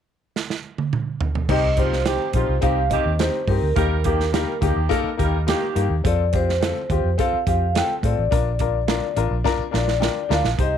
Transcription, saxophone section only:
0, 0, Header, 1, 2, 480
1, 0, Start_track
1, 0, Tempo, 568720
1, 1259, Time_signature, 4, 2, 24, 8
1, 9096, End_track
2, 0, Start_track
2, 0, Title_t, "Saxophone section"
2, 0, Program_c, 0, 65
2, 1264, Note_on_c, 0, 51, 86
2, 1264, Note_on_c, 0, 60, 89
2, 1264, Note_on_c, 0, 67, 100
2, 1454, Note_off_c, 0, 51, 0
2, 1454, Note_off_c, 0, 60, 0
2, 1454, Note_off_c, 0, 67, 0
2, 1502, Note_on_c, 0, 62, 72
2, 1507, Note_on_c, 0, 53, 76
2, 1507, Note_on_c, 0, 65, 82
2, 1693, Note_off_c, 0, 62, 0
2, 1696, Note_off_c, 0, 53, 0
2, 1696, Note_off_c, 0, 65, 0
2, 1737, Note_on_c, 0, 51, 77
2, 1738, Note_on_c, 0, 60, 83
2, 1739, Note_on_c, 0, 67, 94
2, 1930, Note_off_c, 0, 51, 0
2, 1930, Note_off_c, 0, 60, 0
2, 1931, Note_off_c, 0, 67, 0
2, 1982, Note_on_c, 0, 53, 70
2, 1983, Note_on_c, 0, 65, 83
2, 1984, Note_on_c, 0, 62, 72
2, 2173, Note_off_c, 0, 53, 0
2, 2173, Note_off_c, 0, 65, 0
2, 2174, Note_off_c, 0, 62, 0
2, 2227, Note_on_c, 0, 60, 80
2, 2227, Note_on_c, 0, 67, 89
2, 2230, Note_on_c, 0, 51, 71
2, 2415, Note_off_c, 0, 60, 0
2, 2416, Note_off_c, 0, 67, 0
2, 2418, Note_off_c, 0, 51, 0
2, 2468, Note_on_c, 0, 60, 96
2, 2469, Note_on_c, 0, 67, 101
2, 2472, Note_on_c, 0, 51, 96
2, 2656, Note_off_c, 0, 60, 0
2, 2656, Note_off_c, 0, 67, 0
2, 2658, Note_off_c, 0, 51, 0
2, 3177, Note_on_c, 0, 70, 114
2, 3183, Note_on_c, 0, 55, 94
2, 3185, Note_on_c, 0, 63, 99
2, 3370, Note_off_c, 0, 70, 0
2, 3373, Note_off_c, 0, 55, 0
2, 3374, Note_off_c, 0, 63, 0
2, 3413, Note_on_c, 0, 58, 77
2, 3415, Note_on_c, 0, 67, 92
2, 3416, Note_on_c, 0, 51, 92
2, 3607, Note_off_c, 0, 58, 0
2, 3608, Note_off_c, 0, 67, 0
2, 3609, Note_off_c, 0, 51, 0
2, 3655, Note_on_c, 0, 55, 79
2, 3659, Note_on_c, 0, 63, 78
2, 3659, Note_on_c, 0, 70, 87
2, 3849, Note_off_c, 0, 55, 0
2, 3851, Note_off_c, 0, 63, 0
2, 3851, Note_off_c, 0, 70, 0
2, 3912, Note_on_c, 0, 67, 86
2, 3915, Note_on_c, 0, 51, 75
2, 3918, Note_on_c, 0, 58, 70
2, 4098, Note_off_c, 0, 67, 0
2, 4100, Note_off_c, 0, 51, 0
2, 4102, Note_off_c, 0, 58, 0
2, 4139, Note_on_c, 0, 63, 84
2, 4140, Note_on_c, 0, 55, 76
2, 4141, Note_on_c, 0, 70, 91
2, 4331, Note_off_c, 0, 55, 0
2, 4331, Note_off_c, 0, 63, 0
2, 4332, Note_off_c, 0, 70, 0
2, 4382, Note_on_c, 0, 70, 91
2, 4385, Note_on_c, 0, 55, 83
2, 4386, Note_on_c, 0, 63, 84
2, 4573, Note_off_c, 0, 70, 0
2, 4575, Note_off_c, 0, 55, 0
2, 4575, Note_off_c, 0, 63, 0
2, 4631, Note_on_c, 0, 58, 95
2, 4633, Note_on_c, 0, 51, 91
2, 4635, Note_on_c, 0, 67, 107
2, 4963, Note_off_c, 0, 58, 0
2, 4965, Note_off_c, 0, 51, 0
2, 4966, Note_off_c, 0, 67, 0
2, 9096, End_track
0, 0, End_of_file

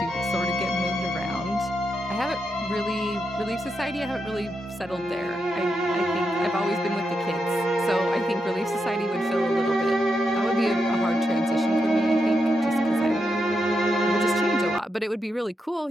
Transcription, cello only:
0, 0, Header, 1, 2, 480
1, 0, Start_track
1, 0, Key_signature, -4, "minor"
1, 0, Tempo, 1204819
1, 45, Time_signature, 4, 2, 24, 8
1, 1485, Tempo, 1160542
1, 1965, Tempo, 1075269
1, 2445, Tempo, 1140684
1, 2925, Tempo, 1018676
1, 4365, Tempo, 990099
1, 6607, End_track
2, 0, Start_track
2, 0, Title_t, "Cello"
2, 0, Program_c, 0, 42
2, 50, Note_on_c, 0, 36, 58
2, 996, Note_off_c, 0, 36, 0
2, 1013, Note_on_c, 0, 36, 51
2, 1863, Note_off_c, 0, 36, 0
2, 1971, Note_on_c, 0, 65, 91
2, 2926, Note_on_c, 0, 70, 84
2, 2933, Note_off_c, 0, 65, 0
2, 3648, Note_on_c, 0, 68, 78
2, 3655, Note_off_c, 0, 70, 0
2, 3889, Note_off_c, 0, 68, 0
2, 3891, Note_on_c, 0, 67, 101
2, 4606, Note_on_c, 0, 65, 88
2, 4613, Note_off_c, 0, 67, 0
2, 4848, Note_on_c, 0, 63, 91
2, 4855, Note_off_c, 0, 65, 0
2, 5552, Note_on_c, 0, 61, 94
2, 5559, Note_off_c, 0, 63, 0
2, 5674, Note_off_c, 0, 61, 0
2, 5676, Note_on_c, 0, 63, 99
2, 5794, Note_off_c, 0, 63, 0
2, 5801, Note_on_c, 0, 65, 118
2, 6607, Note_off_c, 0, 65, 0
2, 6607, End_track
0, 0, End_of_file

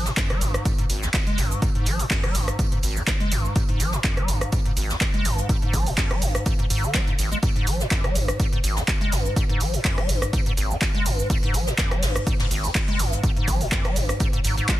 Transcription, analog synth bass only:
0, 0, Header, 1, 2, 480
1, 0, Start_track
1, 0, Tempo, 483871
1, 1609, Time_signature, 4, 2, 24, 8
1, 14676, End_track
2, 0, Start_track
2, 0, Title_t, "Analog synth bass"
2, 0, Program_c, 0, 38
2, 409, Note_on_c, 0, 32, 94
2, 563, Note_off_c, 0, 32, 0
2, 889, Note_on_c, 0, 32, 101
2, 1043, Note_off_c, 0, 32, 0
2, 1369, Note_on_c, 0, 32, 75
2, 1523, Note_off_c, 0, 32, 0
2, 1849, Note_on_c, 0, 32, 108
2, 2003, Note_off_c, 0, 32, 0
2, 2329, Note_on_c, 0, 32, 91
2, 2482, Note_off_c, 0, 32, 0
2, 2808, Note_on_c, 0, 32, 105
2, 2962, Note_off_c, 0, 32, 0
2, 3288, Note_on_c, 0, 32, 78
2, 3442, Note_off_c, 0, 32, 0
2, 3769, Note_on_c, 0, 32, 111
2, 3923, Note_off_c, 0, 32, 0
2, 4249, Note_on_c, 0, 32, 94
2, 4403, Note_off_c, 0, 32, 0
2, 4729, Note_on_c, 0, 32, 101
2, 4883, Note_off_c, 0, 32, 0
2, 5209, Note_on_c, 0, 32, 78
2, 5362, Note_off_c, 0, 32, 0
2, 5689, Note_on_c, 0, 32, 114
2, 5842, Note_off_c, 0, 32, 0
2, 6169, Note_on_c, 0, 32, 90
2, 6323, Note_off_c, 0, 32, 0
2, 6649, Note_on_c, 0, 32, 86
2, 6803, Note_off_c, 0, 32, 0
2, 7129, Note_on_c, 0, 32, 84
2, 7283, Note_off_c, 0, 32, 0
2, 7609, Note_on_c, 0, 32, 105
2, 7763, Note_off_c, 0, 32, 0
2, 8089, Note_on_c, 0, 32, 96
2, 8243, Note_off_c, 0, 32, 0
2, 8569, Note_on_c, 0, 32, 102
2, 8723, Note_off_c, 0, 32, 0
2, 9049, Note_on_c, 0, 32, 80
2, 9203, Note_off_c, 0, 32, 0
2, 9529, Note_on_c, 0, 32, 110
2, 9683, Note_off_c, 0, 32, 0
2, 10010, Note_on_c, 0, 32, 99
2, 10163, Note_off_c, 0, 32, 0
2, 10489, Note_on_c, 0, 32, 99
2, 10643, Note_off_c, 0, 32, 0
2, 10969, Note_on_c, 0, 32, 80
2, 11123, Note_off_c, 0, 32, 0
2, 11449, Note_on_c, 0, 32, 106
2, 11603, Note_off_c, 0, 32, 0
2, 11929, Note_on_c, 0, 32, 97
2, 12083, Note_off_c, 0, 32, 0
2, 12409, Note_on_c, 0, 32, 110
2, 12563, Note_off_c, 0, 32, 0
2, 12889, Note_on_c, 0, 32, 80
2, 13043, Note_off_c, 0, 32, 0
2, 13369, Note_on_c, 0, 32, 105
2, 13523, Note_off_c, 0, 32, 0
2, 13849, Note_on_c, 0, 32, 94
2, 14003, Note_off_c, 0, 32, 0
2, 14329, Note_on_c, 0, 32, 94
2, 14483, Note_off_c, 0, 32, 0
2, 14676, End_track
0, 0, End_of_file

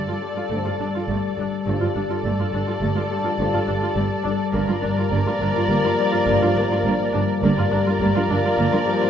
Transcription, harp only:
0, 0, Header, 1, 2, 480
1, 0, Start_track
1, 0, Key_signature, -2, "minor"
1, 0, Tempo, 576923
1, 1380, Time_signature, 5, 2, 24, 8
1, 7567, End_track
2, 0, Start_track
2, 0, Title_t, "Harp"
2, 0, Program_c, 0, 46
2, 0, Note_on_c, 0, 43, 45
2, 0, Note_on_c, 0, 55, 37
2, 169, Note_off_c, 0, 43, 0
2, 179, Note_on_c, 0, 43, 65
2, 410, Note_off_c, 0, 55, 0
2, 419, Note_on_c, 0, 55, 45
2, 648, Note_off_c, 0, 43, 0
2, 658, Note_on_c, 0, 43, 44
2, 889, Note_off_c, 0, 55, 0
2, 899, Note_on_c, 0, 55, 47
2, 1125, Note_off_c, 0, 55, 0
2, 1135, Note_on_c, 0, 55, 50
2, 1366, Note_off_c, 0, 43, 0
2, 1376, Note_on_c, 0, 43, 66
2, 1602, Note_off_c, 0, 55, 0
2, 1612, Note_on_c, 0, 55, 45
2, 1846, Note_off_c, 0, 43, 0
2, 1856, Note_on_c, 0, 43, 47
2, 2093, Note_off_c, 0, 43, 0
2, 2103, Note_on_c, 0, 43, 47
2, 2327, Note_off_c, 0, 43, 0
2, 2337, Note_on_c, 0, 43, 53
2, 2570, Note_off_c, 0, 43, 0
2, 2580, Note_on_c, 0, 43, 74
2, 2807, Note_off_c, 0, 55, 0
2, 2817, Note_on_c, 0, 55, 54
2, 3046, Note_off_c, 0, 43, 0
2, 3056, Note_on_c, 0, 43, 53
2, 3288, Note_off_c, 0, 55, 0
2, 3298, Note_on_c, 0, 55, 58
2, 3527, Note_off_c, 0, 55, 0
2, 3537, Note_on_c, 0, 55, 61
2, 3767, Note_off_c, 0, 43, 0
2, 3777, Note_on_c, 0, 43, 77
2, 4002, Note_off_c, 0, 55, 0
2, 4012, Note_on_c, 0, 55, 61
2, 4247, Note_off_c, 0, 43, 0
2, 4257, Note_on_c, 0, 43, 54
2, 4483, Note_off_c, 0, 43, 0
2, 4493, Note_on_c, 0, 43, 60
2, 4721, Note_off_c, 0, 43, 0
2, 4731, Note_on_c, 0, 43, 56
2, 4966, Note_off_c, 0, 43, 0
2, 4976, Note_on_c, 0, 43, 89
2, 5205, Note_off_c, 0, 55, 0
2, 5215, Note_on_c, 0, 55, 67
2, 5441, Note_off_c, 0, 43, 0
2, 5451, Note_on_c, 0, 43, 69
2, 5682, Note_off_c, 0, 55, 0
2, 5692, Note_on_c, 0, 55, 60
2, 5930, Note_off_c, 0, 55, 0
2, 5940, Note_on_c, 0, 55, 68
2, 6168, Note_off_c, 0, 43, 0
2, 6178, Note_on_c, 0, 43, 85
2, 6409, Note_off_c, 0, 55, 0
2, 6419, Note_on_c, 0, 55, 62
2, 6649, Note_off_c, 0, 43, 0
2, 6659, Note_on_c, 0, 43, 59
2, 6884, Note_off_c, 0, 43, 0
2, 6894, Note_on_c, 0, 43, 65
2, 7118, Note_off_c, 0, 43, 0
2, 7128, Note_on_c, 0, 43, 62
2, 7360, Note_off_c, 0, 43, 0
2, 7370, Note_on_c, 0, 43, 91
2, 7567, Note_off_c, 0, 43, 0
2, 7567, Note_off_c, 0, 55, 0
2, 7567, End_track
0, 0, End_of_file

